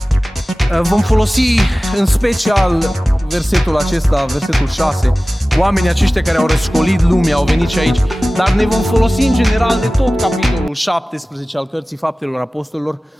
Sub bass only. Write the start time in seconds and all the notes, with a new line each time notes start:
Already playing: F#1
0.85 F#1
1.09 F#2
1.34 B1
1.47 C#2
1.83 F#1
2.81 F#1
3.06 E1
3.31 F#1
3.44 A1
3.55 C#2
3.80 F#1
4.78 F#1
5.03 F#2
5.27 A1
5.40 C#2
5.76 C#2
6.75 F#1
6.99 E1
7.24 F#1
7.37 A1
7.49 C#2
7.73 F#1
8.71 F#1
8.96 F#2
9.21 B1
9.34 C#2
9.70 F#1